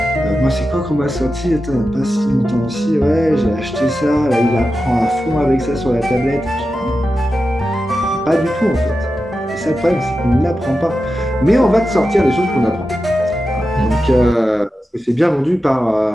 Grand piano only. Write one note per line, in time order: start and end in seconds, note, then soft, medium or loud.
0.00 0.10 A3 medium
0.00 0.10 A4 medium
0.00 0.11 C5 medium
0.15 0.39 D#3 medium
0.15 0.39 D#4 medium
0.15 0.39 D#5 medium
0.44 0.67 G3 medium
0.44 0.67 G4 medium
0.44 0.68 A#4 medium
0.72 0.96 F3 medium
0.72 0.96 F4 medium
0.72 0.96 F5 medium
1.01 1.13 A3 medium
1.01 1.13 A4 medium
1.01 1.13 C5 medium
1.15 1.39 F3 medium
1.15 1.39 F4 medium
1.15 1.39 F5 medium
1.44 1.68 F3 medium
1.44 1.68 F4 medium
1.44 1.68 F5 medium
1.73 1.96 G#3 medium
1.73 1.97 G#4 medium
1.73 1.97 A#4 medium
2.01 2.13 G#3 medium
2.01 2.13 G#4 medium
2.01 2.14 A#4 medium
2.16 2.39 G#3 medium
2.16 2.39 G#4 medium
2.16 2.39 A#4 medium
2.44 2.68 F3 medium
2.44 2.68 F4 medium
2.44 2.68 F5 medium
2.73 2.97 G#3 medium
2.73 2.97 G#4 medium
2.73 2.97 B4 medium
3.01 3.25 F3 medium
3.01 3.25 F4 medium
3.01 3.25 F5 medium
3.30 3.42 G#3 medium
3.30 3.42 G#4 medium
3.30 3.42 B4 medium
3.45 3.68 F3 medium
3.45 3.68 F4 medium
3.45 3.68 F5 medium
3.73 3.97 F3 medium
3.73 3.97 F4 medium
3.73 3.97 F5 medium
4.02 4.26 A3 medium
4.02 4.26 A4 medium
4.02 4.26 C5 medium
4.31 4.42 A3 medium
4.31 4.43 A4 medium
4.31 4.43 C5 medium
4.45 4.68 A3 medium
4.45 4.68 A4 medium
4.45 4.69 C5 medium
4.74 4.97 F#3 medium
4.74 4.97 F#4 medium
4.74 4.97 F#5 medium
5.02 5.26 A#3 medium
5.02 5.26 A#4 medium
5.02 5.26 C5 medium
5.31 5.54 F#3 medium
5.31 5.54 F#4 medium
5.31 5.55 F#5 medium
5.60 5.72 A#3 medium
5.60 5.72 A#4 medium
5.60 5.72 C5 medium
5.74 5.97 F#3 medium
5.74 5.97 F#4 medium
5.74 5.98 F#5 medium
6.02 6.26 G3 medium
6.02 6.26 G4 medium
6.02 6.26 G5 medium
6.31 6.54 A#3 medium
6.31 6.55 A#4 medium
6.31 6.55 D5 medium
6.59 6.71 A#3 medium
6.59 6.71 A#4 medium
6.59 6.72 D5 medium
6.74 6.98 A#3 medium
6.74 6.98 A#4 medium
6.74 6.98 D5 medium
7.03 7.26 G3 medium
7.03 7.26 G4 medium
7.03 7.27 G5 medium
7.31 7.55 A#3 medium
7.31 7.55 A#4 medium
7.31 7.55 C5 medium
7.60 7.84 G3 medium
7.60 7.84 G4 medium
7.60 7.84 G5 medium
7.89 8.01 A#3 medium
7.89 8.01 A#4 medium
7.89 8.01 C5 medium
8.03 8.26 G3 medium
8.03 8.27 G4 medium
8.03 8.27 G5 medium
8.32 8.55 F3 medium
8.32 8.56 F4 medium
8.32 8.56 F5 medium
8.61 8.84 A3 medium
8.61 8.84 A4 medium
8.61 8.84 C5 medium
8.89 9.01 A3 medium
8.89 9.01 A4 medium
8.89 9.01 C5 medium
9.03 9.27 A3 medium
9.03 9.27 A4 medium
9.03 9.27 C5 medium
9.32 9.55 G3 medium
9.32 9.56 G4 medium
9.32 9.56 G5 medium
9.60 9.84 A#3 medium
9.60 9.84 A#4 medium
9.60 9.84 D5 medium
9.89 10.13 G3 medium
9.89 10.13 G4 medium
9.89 10.13 G5 medium
10.18 10.29 A#3 medium
10.18 10.30 A#4 medium
10.18 10.30 C5 medium
10.32 10.55 G3 medium
10.32 10.56 G4 medium
10.32 10.56 G5 medium
10.61 10.84 F3 medium
10.61 10.85 F4 medium
10.61 10.85 F5 medium
10.89 11.13 A3 medium
10.89 11.13 A4 medium
10.89 11.13 C5 medium
11.18 11.30 A3 medium
11.18 11.30 A4 medium
11.18 11.30 C5 medium
11.32 11.56 A3 medium
11.32 11.56 A4 medium
11.32 11.56 C5 medium
11.61 11.85 F3 medium
11.61 11.85 F4 medium
11.61 11.85 F5 medium
11.89 12.13 G#3 medium
11.89 12.13 G#4 medium
11.89 12.13 A#4 medium
12.18 12.42 F3 medium
12.18 12.42 F4 medium
12.18 12.42 F5 medium
12.47 12.59 G#3 medium
12.47 12.59 G#4 medium
12.47 12.59 A#4 medium
12.62 12.85 F3 medium
12.62 12.85 F4 medium
12.62 12.85 F5 medium
12.90 13.13 F3 medium
12.90 13.14 F4 medium
12.90 13.14 F5 medium
13.19 13.42 A3 medium
13.19 13.43 A4 medium
13.19 13.43 C5 medium
13.47 13.59 A3 medium
13.47 13.59 A4 medium
13.47 13.59 C5 medium
13.61 13.85 A3 medium
13.61 13.85 A4 medium
13.61 13.85 C5 medium
13.90 14.14 D#3 medium
13.90 14.14 D#4 medium
13.90 14.14 D#5 medium
14.19 14.32 G3 medium
14.19 14.32 G4 medium
14.19 14.32 A#4 medium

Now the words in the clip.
moi, c'est quoi qu'on m'a sorti il n'y a pas si longtemps aussi? Ouais, j'ai acheté ça. Là, il apprend à fond avec ça sur la tablette. Ah non, il n'apprend pas du tout, en fait. C'est ça le problème, c'est qu'il n'apprend pas. Mais on va te sortir des choses qu'on apprend. Mm. Donc, euh, c'est bien vendu par,